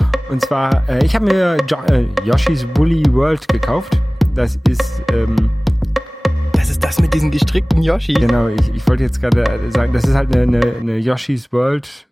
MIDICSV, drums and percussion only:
0, 0, Header, 1, 2, 480
1, 0, Start_track
1, 0, Tempo, 582524
1, 1552, Time_signature, 4, 2, 24, 8
1, 8917, End_track
2, 0, Start_track
2, 0, Title_t, "Drums"
2, 0, Note_on_c, 9, 36, 100
2, 81, Note_off_c, 9, 36, 0
2, 112, Note_on_c, 9, 37, 93
2, 194, Note_off_c, 9, 37, 0
2, 351, Note_on_c, 9, 37, 86
2, 433, Note_off_c, 9, 37, 0
2, 591, Note_on_c, 9, 36, 92
2, 673, Note_off_c, 9, 36, 0
2, 831, Note_on_c, 9, 36, 91
2, 914, Note_off_c, 9, 36, 0
2, 1073, Note_on_c, 9, 37, 91
2, 1155, Note_off_c, 9, 37, 0
2, 1310, Note_on_c, 9, 37, 95
2, 1393, Note_off_c, 9, 37, 0
2, 1551, Note_on_c, 9, 36, 106
2, 1633, Note_off_c, 9, 36, 0
2, 1791, Note_on_c, 9, 37, 90
2, 1873, Note_off_c, 9, 37, 0
2, 1918, Note_on_c, 9, 36, 100
2, 2000, Note_off_c, 9, 36, 0
2, 2031, Note_on_c, 9, 37, 98
2, 2113, Note_off_c, 9, 37, 0
2, 2271, Note_on_c, 9, 36, 92
2, 2353, Note_off_c, 9, 36, 0
2, 2510, Note_on_c, 9, 36, 97
2, 2592, Note_off_c, 9, 36, 0
2, 2878, Note_on_c, 9, 36, 89
2, 2880, Note_on_c, 9, 37, 98
2, 2960, Note_off_c, 9, 36, 0
2, 2962, Note_off_c, 9, 37, 0
2, 2991, Note_on_c, 9, 37, 94
2, 3074, Note_off_c, 9, 37, 0
2, 3232, Note_on_c, 9, 36, 89
2, 3314, Note_off_c, 9, 36, 0
2, 3471, Note_on_c, 9, 36, 111
2, 3553, Note_off_c, 9, 36, 0
2, 3838, Note_on_c, 9, 36, 104
2, 3921, Note_off_c, 9, 36, 0
2, 3952, Note_on_c, 9, 37, 89
2, 4034, Note_off_c, 9, 37, 0
2, 4190, Note_on_c, 9, 37, 90
2, 4273, Note_off_c, 9, 37, 0
2, 4430, Note_on_c, 9, 36, 93
2, 4513, Note_off_c, 9, 36, 0
2, 4671, Note_on_c, 9, 36, 95
2, 4753, Note_off_c, 9, 36, 0
2, 4912, Note_on_c, 9, 37, 91
2, 4995, Note_off_c, 9, 37, 0
2, 5149, Note_on_c, 9, 37, 97
2, 5232, Note_off_c, 9, 37, 0
2, 5390, Note_on_c, 9, 36, 104
2, 5473, Note_off_c, 9, 36, 0
2, 5630, Note_on_c, 9, 37, 92
2, 5712, Note_off_c, 9, 37, 0
2, 5758, Note_on_c, 9, 36, 102
2, 5840, Note_off_c, 9, 36, 0
2, 5870, Note_on_c, 9, 37, 94
2, 5952, Note_off_c, 9, 37, 0
2, 6111, Note_on_c, 9, 36, 89
2, 6194, Note_off_c, 9, 36, 0
2, 6350, Note_on_c, 9, 36, 92
2, 6433, Note_off_c, 9, 36, 0
2, 6719, Note_on_c, 9, 36, 87
2, 6721, Note_on_c, 9, 37, 98
2, 6801, Note_off_c, 9, 36, 0
2, 6803, Note_off_c, 9, 37, 0
2, 6832, Note_on_c, 9, 37, 91
2, 6915, Note_off_c, 9, 37, 0
2, 7073, Note_on_c, 9, 36, 97
2, 7155, Note_off_c, 9, 36, 0
2, 7311, Note_on_c, 9, 36, 112
2, 7394, Note_off_c, 9, 36, 0
2, 7679, Note_on_c, 9, 36, 101
2, 7762, Note_off_c, 9, 36, 0
2, 7792, Note_on_c, 9, 37, 95
2, 7875, Note_off_c, 9, 37, 0
2, 8032, Note_on_c, 9, 37, 91
2, 8114, Note_off_c, 9, 37, 0
2, 8272, Note_on_c, 9, 36, 92
2, 8354, Note_off_c, 9, 36, 0
2, 8512, Note_on_c, 9, 36, 91
2, 8595, Note_off_c, 9, 36, 0
2, 8753, Note_on_c, 9, 37, 92
2, 8835, Note_off_c, 9, 37, 0
2, 8917, End_track
0, 0, End_of_file